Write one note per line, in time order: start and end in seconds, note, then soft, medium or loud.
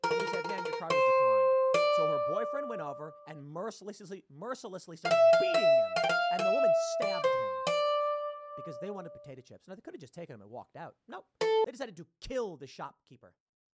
0.04 0.09 A#4 medium
0.11 0.17 A#4 medium
0.20 0.26 A#4 medium
0.27 0.32 A#4 soft
0.33 0.40 A#4 medium
0.44 0.48 A#4 soft
0.49 0.55 A#4 medium
0.58 0.63 A#4 soft
0.65 0.71 A#4 soft
0.73 0.78 A#4 soft
0.90 1.74 C5 medium
1.74 3.38 D5 medium
5.05 5.10 F5 medium
5.11 5.30 E5 medium
5.33 5.51 F5 medium
5.54 5.92 E5 medium
5.96 6.02 F5 medium
6.04 6.09 G5 medium
6.09 6.37 F5 medium
6.39 6.96 E5 medium
7.02 7.20 D5 medium
7.24 7.65 C5 medium
7.67 9.28 D5 medium
11.41 11.64 A4 medium